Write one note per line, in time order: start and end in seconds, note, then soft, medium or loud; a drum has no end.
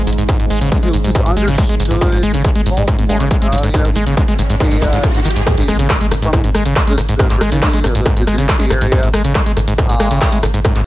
0.00 5.51 G#2 medium
0.07 0.17 G#1 loud
0.07 0.11 G#2 medium
0.07 open hi-hat medium
0.07 shaker medium
0.13 closed hi-hat medium
0.18 0.28 G#1 medium
0.18 0.24 G#2 loud
0.18 closed hi-hat soft
0.18 shaker soft
0.29 0.38 G#2 loud
0.29 kick loud
0.29 closed hi-hat medium
0.29 shaker soft
0.40 0.50 G#1 medium
0.40 0.46 G#2 loud
0.40 closed hi-hat medium
0.50 0.61 G#1 loud
0.50 0.59 G#3 medium
0.50 open hi-hat loud
0.50 shaker medium
0.61 0.72 G#1 medium
0.61 0.70 C#3 medium
0.61 closed hi-hat medium
0.61 shaker soft
0.72 0.78 G#3 loud
0.72 kick loud
0.72 closed hi-hat medium
0.72 shaker soft
0.83 0.93 G#1 medium
0.83 0.89 G#3 loud
0.83 closed hi-hat soft
0.93 1.04 G#1 loud
0.93 0.97 G#2 medium
0.93 open hi-hat medium
0.93 shaker medium
1.04 1.15 G#1 medium
1.04 1.10 G#2 loud
1.04 closed hi-hat medium
1.04 shaker soft
1.15 1.24 G#2 loud
1.15 kick loud
1.15 closed hi-hat medium
1.15 shaker soft
1.26 1.36 G#1 medium
1.26 1.32 G#2 loud
1.26 closed hi-hat soft
1.37 1.47 G#1 loud
1.37 1.46 G#3 medium
1.37 open hi-hat loud
1.37 shaker medium
1.48 1.58 G#1 medium
1.48 1.56 C#3 medium
1.48 closed hi-hat soft
1.48 shaker soft
1.58 1.64 G#3 loud
1.58 kick loud
1.58 closed hi-hat medium
1.58 shaker soft
1.69 1.79 G#1 medium
1.69 1.75 G#3 loud
1.69 closed hi-hat medium
1.80 1.90 G#1 medium
1.80 1.83 G#2 medium
1.80 open hi-hat medium
1.80 shaker medium
1.85 closed hi-hat medium
1.91 2.01 G#1 medium
1.91 1.97 G#2 loud
1.91 closed hi-hat soft
1.91 shaker soft
2.01 2.10 G#2 loud
2.01 kick loud
2.01 closed hi-hat medium
2.01 riser medium
2.01 shaker soft
2.12 2.22 G#1 medium
2.12 2.18 G#2 loud
2.12 closed hi-hat medium
2.23 2.33 G#1 loud
2.23 2.32 G#3 medium
2.23 open hi-hat loud
2.23 shaker medium
2.34 2.44 G#1 medium
2.34 2.43 C#3 medium
2.34 closed hi-hat medium
2.34 shaker soft
2.44 2.51 G#3 loud
2.44 kick loud
2.44 closed hi-hat medium
2.44 shaker soft
2.55 2.66 G#1 medium
2.55 2.61 G#3 loud
2.55 closed hi-hat medium
2.66 2.77 G#1 loud
2.66 2.70 G#2 medium
2.66 open hi-hat medium
2.66 shaker medium
2.77 2.87 G#1 medium
2.77 2.83 G#2 loud
2.77 closed hi-hat medium
2.77 shaker soft
2.88 2.97 G#2 loud
2.88 kick loud
2.88 closed hi-hat medium
2.88 shaker soft
2.99 3.09 G#1 medium
2.99 3.05 G#2 loud
2.99 closed hi-hat medium
3.09 3.20 G#1 loud
3.09 3.18 G#3 medium
3.09 open hi-hat loud
3.09 shaker medium
3.20 3.31 G#1 medium
3.20 3.29 C#3 medium
3.20 closed hi-hat medium
3.20 shaker soft
3.31 3.37 G#3 loud
3.31 kick loud
3.31 closed hi-hat medium
3.31 shaker soft
3.42 3.52 G#1 medium
3.42 3.48 G#3 loud
3.42 closed hi-hat medium
3.52 3.63 G#1 loud
3.52 3.56 G#2 medium
3.52 open hi-hat medium
3.52 shaker medium
3.58 closed hi-hat medium
3.63 3.74 G#1 medium
3.63 3.69 G#2 loud
3.63 closed hi-hat medium
3.63 shaker soft
3.74 3.83 G#2 loud
3.74 kick loud
3.74 closed hi-hat medium
3.74 shaker soft
3.85 3.95 G#1 medium
3.85 3.91 G#2 loud
3.85 closed hi-hat medium
3.96 4.06 G#1 loud
3.96 4.05 G#3 medium
3.96 open hi-hat loud
3.96 shaker medium
4.07 4.17 G#1 medium
4.07 4.15 C#3 medium
4.07 closed hi-hat medium
4.07 shaker soft
4.17 4.23 G#3 loud
4.17 kick loud
4.17 closed hi-hat medium
4.17 shaker soft
4.28 4.38 G#1 medium
4.28 4.34 G#3 loud
4.28 closed hi-hat medium
4.39 4.49 G#1 loud
4.39 4.42 G#2 medium
4.39 open hi-hat medium
4.39 shaker medium
4.50 4.60 G#1 medium
4.50 4.56 G#2 loud
4.50 closed hi-hat medium
4.50 shaker soft
4.60 4.69 G#2 loud
4.60 kick loud
4.60 closed hi-hat medium
4.60 shaker soft
4.71 4.81 G#1 medium
4.71 4.77 G#2 loud
4.71 closed hi-hat medium
4.82 4.92 G#1 loud
4.82 4.86 G#2 loud
4.82 kick medium
4.82 open hi-hat loud
4.82 shaker medium
4.93 5.03 G#1 medium
4.93 4.99 G#2 loud
4.93 closed hi-hat medium
4.93 shaker soft
5.03 5.10 G#2 medium
5.03 kick loud
5.03 closed hi-hat medium
5.03 shaker soft
5.14 5.25 G#1 medium
5.14 5.20 G#2 medium
5.14 closed hi-hat medium
5.25 5.36 G#1 loud
5.25 5.29 D#3 medium
5.25 open hi-hat medium
5.25 shaker medium
5.31 closed hi-hat medium
5.36 5.46 G#1 medium
5.36 5.42 G#2 medium
5.36 closed hi-hat medium
5.36 shaker soft
5.47 5.56 G#2 loud
5.47 kick loud
5.47 cross-stick medium
5.47 closed hi-hat medium
5.47 impact medium
5.47 shaker soft
5.58 5.68 G#1 medium
5.58 5.63 G#2 loud
5.58 closed hi-hat medium
5.68 5.79 G#1 loud
5.68 5.77 G#3 medium
5.68 cross-stick medium
5.68 open hi-hat loud
5.68 shaker medium
5.79 5.90 G#1 medium
5.79 5.88 C#3 medium
5.79 closed hi-hat medium
5.79 shaker soft
5.90 5.96 G#3 loud
5.90 kick loud
5.90 cross-stick medium
5.90 clap loud
5.90 closed hi-hat medium
5.90 shaker soft
6.01 6.11 G#1 medium
6.01 6.07 G#3 loud
6.01 closed hi-hat medium
6.11 6.22 G#1 loud
6.11 6.15 G#2 medium
6.11 cross-stick medium
6.11 open hi-hat medium
6.11 shaker medium
6.22 6.33 G#1 medium
6.22 6.28 G#2 loud
6.22 closed hi-hat medium
6.22 shaker soft
6.33 6.42 G#2 loud
6.33 kick loud
6.33 cross-stick medium
6.33 closed hi-hat medium
6.33 shaker soft
6.44 6.54 G#1 medium
6.44 6.50 G#2 loud
6.44 closed hi-hat medium
6.55 6.65 G#1 loud
6.55 6.64 G#3 medium
6.55 cross-stick medium
6.55 open hi-hat loud
6.55 shaker medium
6.66 6.76 G#1 medium
6.66 6.74 C#3 medium
6.66 closed hi-hat medium
6.66 shaker soft
6.76 6.82 G#3 loud
6.76 kick loud
6.76 cross-stick medium
6.76 clap loud
6.76 closed hi-hat medium
6.76 shaker soft
6.87 6.97 G#1 medium
6.87 6.93 G#3 loud
6.87 closed hi-hat medium
6.98 7.08 G#1 loud
6.98 7.01 G#2 medium
6.98 cross-stick medium
6.98 open hi-hat medium
6.98 shaker medium
7.09 7.19 G#1 medium
7.09 7.15 G#2 loud
7.09 closed hi-hat medium
7.09 shaker soft
7.19 7.28 G#2 loud
7.19 kick loud
7.19 cross-stick medium
7.19 closed hi-hat medium
7.19 shaker soft
7.30 7.40 G#1 medium
7.30 7.36 G#2 loud
7.30 clap soft
7.30 closed hi-hat medium
7.41 7.51 G#1 loud
7.41 7.50 G#3 medium
7.41 cross-stick medium
7.41 open hi-hat loud
7.41 shaker medium
7.52 7.62 G#1 medium
7.52 7.61 C#3 medium
7.52 closed hi-hat medium
7.52 shaker soft
7.62 7.69 G#3 loud
7.62 kick loud
7.62 cross-stick medium
7.62 clap loud
7.62 closed hi-hat medium
7.62 shaker soft
7.73 7.83 G#1 medium
7.73 7.79 G#3 loud
7.73 closed hi-hat medium
7.84 7.94 G#1 loud
7.84 7.88 G#2 medium
7.84 cross-stick medium
7.84 open hi-hat loud
7.84 shaker medium
7.95 8.05 G#1 medium
7.95 8.01 G#2 loud
7.95 closed hi-hat medium
7.95 shaker soft
8.06 8.15 G#2 loud
8.06 kick loud
8.06 cross-stick medium
8.06 closed hi-hat medium
8.06 shaker soft
8.17 8.27 G#1 medium
8.17 8.22 G#2 loud
8.17 closed hi-hat medium
8.27 8.38 G#1 loud
8.27 8.36 G#3 medium
8.27 cross-stick medium
8.27 open hi-hat loud
8.27 shaker medium
8.38 8.49 G#1 medium
8.38 8.47 C#3 medium
8.38 closed hi-hat medium
8.38 shaker soft
8.49 kick loud
8.49 cross-stick medium
8.49 clap loud
8.49 closed hi-hat medium
8.49 shaker soft
8.60 8.70 G#1 medium
8.60 8.66 G#3 loud
8.60 closed hi-hat medium
8.70 8.81 G#1 loud
8.70 8.74 G#2 medium
8.70 cross-stick medium
8.70 open hi-hat loud
8.70 shaker medium
8.81 8.92 G#1 medium
8.81 8.87 G#2 loud
8.81 closed hi-hat medium
8.81 shaker soft
8.92 9.01 G#2 loud
8.92 kick loud
8.92 cross-stick medium
8.92 closed hi-hat medium
8.92 shaker soft
9.03 9.13 G#1 medium
9.03 9.09 G#2 loud
9.03 closed hi-hat medium
9.14 9.24 G#1 loud
9.14 9.23 G#3 medium
9.14 cross-stick loud
9.14 open hi-hat loud
9.14 shaker medium
9.24 9.35 G#1 medium
9.24 9.33 C#3 medium
9.24 closed hi-hat medium
9.24 shaker soft
9.35 kick loud
9.35 cross-stick loud
9.35 clap loud
9.35 closed hi-hat medium
9.35 shaker soft
9.46 9.56 G#1 medium
9.46 9.52 G#3 loud
9.46 closed hi-hat medium
9.57 9.67 G#1 loud
9.57 9.60 G#2 medium
9.57 cross-stick medium
9.57 open hi-hat loud
9.57 shaker medium
9.68 9.78 G#1 medium
9.68 9.74 G#2 loud
9.68 closed hi-hat medium
9.68 shaker soft
9.78 9.87 G#2 loud
9.78 kick loud
9.78 cross-stick medium
9.78 closed hi-hat medium
9.78 shaker soft
9.89 9.99 G#1 medium
9.89 9.95 G#2 loud
9.89 closed hi-hat medium
10.00 10.10 G#1 loud
10.00 10.09 G#3 medium
10.00 cross-stick loud
10.00 open hi-hat loud
10.00 shaker medium
10.11 10.21 G#1 medium
10.11 10.20 C#3 medium
10.11 closed hi-hat medium
10.11 shaker soft
10.21 10.28 G#3 loud
10.21 kick loud
10.21 cross-stick medium
10.21 clap loud
10.21 closed hi-hat medium
10.21 shaker soft
10.32 10.42 G#1 medium
10.32 10.38 G#3 loud
10.32 closed hi-hat medium
10.43 10.53 G#1 loud
10.43 10.47 G#2 medium
10.43 cross-stick loud
10.43 open hi-hat loud
10.43 shaker medium
10.54 10.64 G#1 medium
10.54 10.60 G#2 loud
10.54 closed hi-hat medium
10.54 shaker soft
10.65 10.74 G#2 loud
10.65 kick loud
10.65 cross-stick loud
10.65 closed hi-hat medium
10.65 shaker soft
10.76 10.84 G#1 medium
10.76 10.81 G#2 loud
10.76 clap soft
10.76 closed hi-hat medium